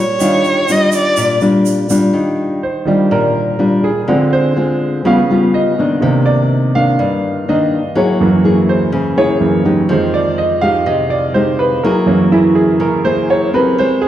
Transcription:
0.00 0.17 A#2 medium
0.00 0.16 D4 soft
0.00 0.15 G4 soft
0.00 0.74 C#5 medium
0.00 0.17 F5 medium
0.18 1.15 D#3 medium
0.18 0.65 G3 medium
0.18 2.10 D4 soft
0.18 0.65 D4 medium
0.18 0.65 F4 medium
0.18 2.09 G4 soft
0.18 shaker medium
0.23 2.11 F5 medium
0.44 shaker soft
0.68 1.38 G3 medium
0.68 1.38 D4 medium
0.68 1.38 F4 medium
0.68 0.94 D#5 medium
0.68 shaker medium
0.92 1.39 D5 medium
0.92 shaker medium
1.17 2.12 A#2 medium
1.17 shaker medium
1.41 1.86 G3 medium
1.41 1.86 D4 medium
1.41 1.86 F4 medium
1.41 shaker soft
1.66 shaker medium
1.90 2.61 G3 medium
1.90 2.61 D4 medium
1.90 2.61 F4 medium
1.90 shaker medium
2.13 3.08 D#3 medium
2.63 3.08 C5 soft
2.85 4.03 D#3 soft
2.85 4.04 G3 soft
2.85 3.56 G3 medium
2.85 4.04 D4 soft
2.85 3.56 D4 medium
2.85 3.56 F4 medium
3.11 4.06 A#2 medium
3.11 3.80 A#4 medium
3.59 3.90 G3 medium
3.59 3.90 D4 medium
3.59 3.91 F4 medium
3.84 4.29 G#4 medium
4.08 5.02 D3 medium
4.08 4.77 D3 soft
4.08 4.77 F3 soft
4.08 4.52 G#3 medium
4.08 4.53 C4 medium
4.08 4.78 C4 soft
4.08 4.53 F4 medium
4.33 4.56 C5 medium
4.56 5.03 G#3 medium
4.56 5.03 C4 medium
4.56 5.03 F4 medium
5.04 5.37 C#3 soft
5.04 6.00 C#3 medium
5.04 5.38 F3 soft
5.04 5.19 G3 medium
5.04 5.19 B3 medium
5.04 5.38 B3 soft
5.04 5.20 F4 medium
5.04 5.51 F5 medium
5.30 5.74 G3 medium
5.30 5.75 B3 medium
5.30 5.75 F4 medium
5.54 6.23 D#5 medium
5.79 6.71 D#3 medium
5.79 6.72 A#3 medium
5.79 6.72 D4 medium
6.01 6.70 C3 soft
6.01 6.97 C3 medium
6.01 6.71 D#3 soft
6.01 6.71 A#3 soft
6.26 6.71 D5 medium
6.75 7.44 D#3 medium
6.75 7.44 A#3 medium
6.75 7.44 D4 medium
6.75 6.98 F5 medium
6.99 7.94 G2 medium
7.48 7.79 D#3 medium
7.48 7.79 A#3 medium
7.48 7.79 D4 medium
7.48 7.93 D#5 medium
7.95 8.90 F#3 medium
7.95 8.27 A#3 medium
7.95 8.27 E4 medium
7.95 8.27 G#4 medium
7.95 8.65 C#5 medium
8.20 8.89 F#2 soft
8.20 8.90 E3 soft
8.20 8.90 A#3 soft
8.44 8.92 A#3 medium
8.44 8.92 E4 medium
8.44 8.93 G#4 medium
8.69 9.14 C5 medium
8.92 9.87 C#3 medium
9.17 9.62 A#3 medium
9.17 9.62 E4 medium
9.17 9.62 G#4 medium
9.17 9.32 C#5 medium
9.41 9.63 F#2 soft
9.41 9.63 E3 soft
9.41 9.63 A#3 soft
9.65 10.58 G#3 medium
9.65 10.59 D#4 medium
9.65 10.59 G4 medium
9.89 11.80 F2 soft
9.89 11.80 D#3 soft
9.89 10.84 F3 medium
9.89 11.80 G#3 soft
9.89 10.14 C5 medium
10.14 10.37 D5 medium
10.38 10.62 D#5 medium
10.61 11.31 G#3 medium
10.61 11.31 D#4 medium
10.61 11.32 G4 medium
10.61 10.85 F5 medium
10.86 11.81 C3 medium
10.86 11.10 D#5 medium
11.10 11.34 D5 medium
11.34 11.80 G#3 medium
11.34 11.80 D#4 medium
11.34 11.80 G4 medium
11.34 11.58 C5 medium
11.59 11.83 B4 medium
11.83 12.79 F#3 medium
11.83 12.28 A#3 medium
11.83 12.29 E4 medium
11.83 12.29 G#4 medium
11.83 12.07 A#4 medium
12.06 13.73 F#2 soft
12.06 13.73 E3 soft
12.06 13.73 A#3 medium
12.06 12.31 C#4 medium
12.32 12.80 A#3 medium
12.32 12.80 E4 medium
12.32 12.56 E4 medium
12.32 12.80 G#4 medium
12.55 12.79 G#4 medium
12.80 13.75 C#3 medium
12.80 13.04 A#4 medium
13.05 13.49 A#3 medium
13.05 13.50 E4 medium
13.05 13.50 G#4 medium
13.05 13.28 C5 medium
13.30 13.53 C#5 medium
13.54 14.08 C4 medium
13.54 14.08 G4 medium
13.54 14.08 A#4 medium
13.54 13.77 B4 medium
13.78 14.08 G#3 medium
13.78 14.02 C5 medium
14.02 14.08 G#4 medium

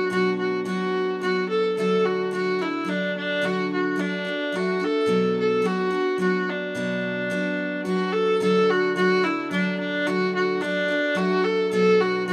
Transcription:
0.00 0.10 F#3 medium
0.00 0.11 B3 medium
0.00 0.12 D4 medium
0.00 0.11 F#4 medium
0.00 0.12 F#4 medium
0.10 0.66 B2 medium
0.10 0.65 F#3 medium
0.10 0.65 B3 medium
0.10 0.67 D4 medium
0.10 0.37 F#4 medium
0.10 0.68 F#4 medium
0.39 0.65 F#4 medium
0.65 1.21 F#3 medium
0.65 1.22 B3 medium
0.65 1.24 D4 medium
0.65 1.18 F#4 medium
0.65 1.24 F#4 medium
1.21 1.78 F#3 soft
1.21 1.78 B3 medium
1.21 1.79 D4 medium
1.21 1.48 F#4 medium
1.21 1.80 F#4 medium
1.49 1.75 A4 medium
1.77 3.41 D3 medium
1.77 2.31 F#3 medium
1.77 2.31 A3 medium
1.77 2.33 D4 medium
1.77 2.34 F#4 medium
1.77 2.07 A4 medium
2.05 2.33 F#4 medium
2.31 2.59 F#3 soft
2.31 2.60 A3 medium
2.31 2.60 D4 medium
2.31 2.63 F#4 medium
2.31 2.58 F#4 medium
2.59 2.85 A3 soft
2.59 2.86 D4 soft
2.59 2.90 E4 medium
2.59 2.87 F#4 soft
2.85 3.42 F#3 medium
2.85 3.42 A3 medium
2.85 3.43 D4 medium
2.85 3.44 F#4 medium
2.89 3.16 D4 medium
3.17 3.47 D4 medium
3.42 3.98 D3 medium
3.42 3.95 F#3 medium
3.42 3.96 A3 medium
3.42 3.98 D4 medium
3.42 3.99 F#4 medium
3.42 3.72 F#4 medium
3.73 4.01 F#4 medium
3.96 4.25 F#3 medium
3.96 4.26 A3 medium
3.96 4.26 D4 medium
3.96 4.57 D4 medium
3.96 4.23 F#4 medium
4.25 4.53 A3 soft
4.25 4.54 D4 soft
4.25 4.53 F#4 soft
4.52 4.81 F#3 medium
4.52 4.81 A3 soft
4.52 4.80 D4 medium
4.52 4.79 F#4 medium
4.52 4.86 F#4 medium
4.80 5.07 A3 soft
4.80 5.07 D4 soft
4.80 5.08 F#4 soft
4.84 5.38 A4 medium
5.06 5.63 B2 medium
5.06 5.61 F#3 medium
5.06 5.62 B3 medium
5.06 5.64 D4 medium
5.06 5.65 F#4 medium
5.40 5.67 A4 medium
5.62 5.91 F#3 soft
5.62 5.91 B3 medium
5.62 5.91 D4 medium
5.62 5.89 F#4 medium
5.62 6.20 F#4 medium
5.91 6.18 B3 soft
5.91 6.19 D4 soft
5.91 6.19 F#4 soft
6.18 6.75 F#3 soft
6.18 6.75 B3 medium
6.18 6.77 D4 medium
6.18 6.51 F#4 medium
6.18 6.77 F#4 medium
6.50 7.84 D4 medium
6.75 7.30 B2 medium
6.75 7.29 F#3 medium
6.75 7.30 B3 medium
6.75 7.30 D4 medium
6.75 7.31 F#4 medium
7.30 7.84 F#3 medium
7.30 7.85 B3 medium
7.30 7.85 D4 medium
7.30 7.87 F#4 medium
7.85 8.40 F#3 medium
7.85 8.41 B3 medium
7.85 8.41 D4 medium
7.85 8.14 F#4 medium
7.85 8.42 F#4 medium
8.13 8.41 A4 medium
8.40 10.06 D3 medium
8.40 8.95 F#3 medium
8.40 8.96 A3 medium
8.40 8.98 D4 medium
8.40 8.98 F#4 medium
8.40 8.72 A4 medium
8.70 8.96 F#4 medium
8.96 9.24 F#3 medium
8.96 9.24 A3 medium
8.96 9.23 D4 medium
8.96 9.26 F#4 loud
8.96 9.22 F#4 medium
9.23 9.50 A3 soft
9.23 9.52 D4 soft
9.23 9.51 E4 medium
9.23 9.51 F#4 soft
9.51 10.07 F#3 medium
9.51 10.06 A3 medium
9.51 9.77 D4 medium
9.51 10.08 D4 medium
9.51 10.09 F#4 medium
9.80 10.08 D4 medium
10.07 10.62 D3 medium
10.07 10.60 F#3 medium
10.07 10.61 A3 medium
10.07 10.63 D4 medium
10.07 10.34 F#4 loud
10.07 10.64 F#4 medium
10.35 10.63 F#4 medium
10.61 10.89 F#3 medium
10.61 10.90 A3 medium
10.61 11.18 D4 medium
10.61 10.89 D4 medium
10.61 10.87 F#4 medium
10.88 11.15 A3 soft
10.88 11.16 D4 soft
10.88 11.17 F#4 soft
11.15 11.72 F#3 medium
11.15 11.72 A3 medium
11.15 11.73 D4 medium
11.15 11.46 F#4 loud
11.15 11.74 F#4 medium
11.45 11.71 A4 medium
11.72 12.28 B2 medium
11.72 12.27 F#3 medium
11.72 12.28 B3 medium
11.72 12.30 D4 medium
11.72 12.31 F#4 medium
11.72 12.02 A4 medium
12.00 12.27 F#4 medium
12.27 12.32 F#3 medium
12.27 12.32 B3 medium
12.27 12.32 F#4 medium

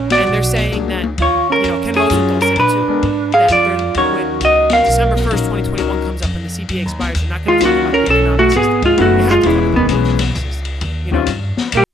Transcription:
0.00 0.25 A#1 medium
0.00 0.10 C#4 medium
0.00 0.12 A#4 medium
0.10 0.69 F#4 medium
0.10 0.70 D5 medium
0.10 snare medium
0.10 ride medium
0.26 0.72 B1 medium
0.26 hi-hat pedal soft
0.56 snare soft
0.56 ride soft
0.72 1.17 C#2 medium
0.72 1.00 F#3 soft
0.72 1.00 A#3 soft
0.72 1.00 D4 soft
0.72 1.01 G#4 medium
0.72 hi-hat pedal medium
0.72 high tom soft
0.88 high tom soft
1.03 high tom medium
1.18 1.63 D#2 medium
1.18 1.48 F4 medium
1.18 kick medium
1.18 ride medium
1.22 1.50 C#5 medium
1.50 1.92 C#4 medium
1.50 1.94 A#4 medium
1.64 2.09 F2 medium
1.64 kick soft
1.64 hi-hat pedal soft
1.64 ride soft
1.94 2.38 C#4 medium
1.94 2.39 G#4 medium
1.94 ride soft
2.10 2.55 F#2 medium
2.10 2.38 F#3 medium
2.10 2.38 C#4 medium
2.10 2.39 F4 soft
2.10 2.39 G#4 medium
2.10 kick soft
2.10 hi-hat pedal medium
2.10 ride medium
2.41 2.56 C#4 medium
2.41 2.57 A#4 medium
2.41 ride soft
2.56 2.85 A#2 medium
2.56 3.29 D4 medium
2.56 3.30 B4 medium
2.56 kick soft
2.56 ride soft
2.87 3.02 G#3 medium
2.87 3.02 B3 medium
2.87 3.02 D4 medium
2.87 3.03 A#4 medium
2.87 muted upright bass stroke soft
3.02 3.47 G#2 medium
3.02 kick soft
3.02 ride soft
3.32 3.48 G#4 medium
3.32 3.49 F5 loud
3.32 ride soft
3.48 3.93 F2 medium
3.48 3.92 F4 medium
3.48 kick soft
3.48 hi-hat pedal medium
3.48 ride medium
3.52 3.93 D5 medium
3.79 ride soft
3.94 4.39 D#2 medium
3.94 5.24 F#3 medium
3.94 5.24 C#4 soft
3.94 5.24 D#4 soft
3.94 4.38 F#4 medium
3.94 5.24 A#4 medium
3.94 4.39 C#5 medium
3.94 kick soft
3.94 ride medium
4.40 4.85 C#2 medium
4.40 4.70 F#4 medium
4.40 kick soft
4.40 hi-hat pedal soft
4.40 ride medium
4.45 4.72 D#5 medium
4.70 5.29 A#4 medium
4.70 5.29 F5 medium
4.70 snare medium
4.70 ride medium
4.85 5.31 B1 medium
4.85 hi-hat pedal soft
5.16 snare soft
5.31 5.77 A#1 medium
5.31 5.76 F#3 soft
5.31 5.77 C#4 soft
5.31 5.77 D#4 soft
5.31 5.77 A#4 medium
5.31 kick soft
5.31 ride soft
5.77 6.22 C#2 medium
5.77 6.05 F#3 medium
5.77 6.05 C#4 soft
5.77 6.06 D#4 medium
5.77 6.06 A#4 medium
5.77 kick soft
5.77 hi-hat pedal soft
5.77 ride medium
6.22 6.68 F2 medium
6.22 kick soft
6.22 hi-hat pedal soft
6.22 ride medium
6.69 6.85 F#2 medium
6.69 kick soft
6.69 ride medium
6.85 7.00 D#2 medium
6.99 7.14 C#2 medium
6.99 snare soft
7.15 7.60 D#2 medium
7.15 kick soft
7.15 hi-hat pedal medium
7.15 ride medium
7.46 7.61 G#3 medium
7.46 7.62 F4 medium
7.60 8.06 C#2 medium
7.60 7.88 D#3 medium
7.60 7.88 F#3 medium
7.60 7.88 A#3 medium
7.60 7.90 A#3 medium
7.60 7.88 C#4 medium
7.60 7.89 F4 medium
7.60 kick soft
7.60 hi-hat pedal medium
7.60 ride medium
7.65 7.93 F#4 medium
7.92 8.06 C#4 medium
7.92 8.08 A#4 loud
8.06 8.51 B1 medium
8.06 8.36 C#4 medium
8.06 kick soft
8.06 ride medium
8.10 8.38 A4 medium
8.39 8.53 A3 medium
8.39 8.53 F#4 medium
8.52 8.97 G#1 medium
8.52 8.82 B3 medium
8.52 kick soft
8.52 hi-hat pedal soft
8.52 ride medium
8.57 8.84 G#4 medium
8.82 8.98 G#3 medium
8.82 9.00 F4 medium
8.82 kick medium
8.82 ride soft
8.97 9.43 F#1 medium
8.97 9.25 D#3 medium
8.97 9.26 A3 medium
8.97 9.28 A3 medium
8.97 9.25 B3 medium
8.97 9.26 C#4 medium
8.97 9.26 F#4 medium
8.97 kick soft
8.97 ride medium
9.02 9.30 F#4 medium
9.29 9.46 G#3 medium
9.29 9.46 F4 medium
9.43 9.88 E1 medium
9.43 9.88 E3 medium
9.43 9.88 G#3 medium
9.43 9.75 G#3 medium
9.43 9.89 B3 medium
9.43 9.89 C#4 medium
9.43 9.75 E4 medium
9.43 9.90 G#4 medium
9.43 kick soft
9.43 ride medium
9.74 9.90 D#3 medium
9.74 9.85 B3 medium
9.74 kick medium
9.89 10.34 B1 medium
9.89 10.17 E3 medium
9.89 10.17 G#3 medium
9.89 10.17 B3 medium
9.89 10.18 C#4 medium
9.89 10.18 G#4 medium
9.89 kick soft
9.89 hi-hat pedal soft
9.89 ride medium
10.04 snare soft
10.19 snare soft
10.19 ride medium
10.35 10.80 C#2 medium
10.35 kick soft
10.35 hi-hat pedal medium
10.65 ride soft
10.81 11.26 D#2 medium
10.81 kick soft
10.81 ride medium
11.11 11.26 D#3 medium
11.11 11.27 G3 medium
11.11 11.27 C4 medium
11.11 11.27 C#4 medium
11.11 11.27 F4 medium
11.11 kick soft
11.26 11.55 G2 medium
11.26 kick soft
11.26 hi-hat pedal medium
11.26 ride medium
11.57 muted upright bass stroke soft
11.57 snare medium
11.72 11.84 A#2 medium
11.72 11.84 A#3 medium
11.72 kick soft
11.72 hi-hat pedal medium
11.72 ride medium
11.77 11.84 G3 medium
11.77 11.84 G4 medium

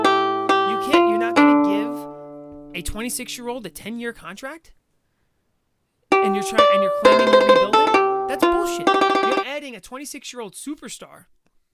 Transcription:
0.00 1.37 A2 soft
0.04 0.46 G4 medium
0.49 0.90 G4 medium
0.93 1.34 F4 medium
1.36 4.16 D3 soft
1.36 2.69 D4 medium
6.12 6.55 G4 medium
6.58 7.01 D5 medium
7.05 9.45 C3 soft
7.05 7.11 C5 medium
7.12 7.18 C5 medium
7.19 7.25 C5 medium
7.27 7.32 C5 soft
7.33 7.39 C5 soft
7.41 7.47 C5 soft
7.49 7.54 C5 medium
7.55 7.62 C5 soft
7.73 7.86 A4 medium
7.87 7.95 A4 soft
7.94 8.37 G4 medium
8.42 8.84 F4 medium
8.87 8.93 G4 medium
8.94 9.00 G4 soft
9.01 9.08 G4 soft
9.10 9.14 G4 soft
9.15 9.22 G4 soft
9.23 9.29 G4 soft
9.31 9.36 G4 soft
9.37 9.43 G4 soft

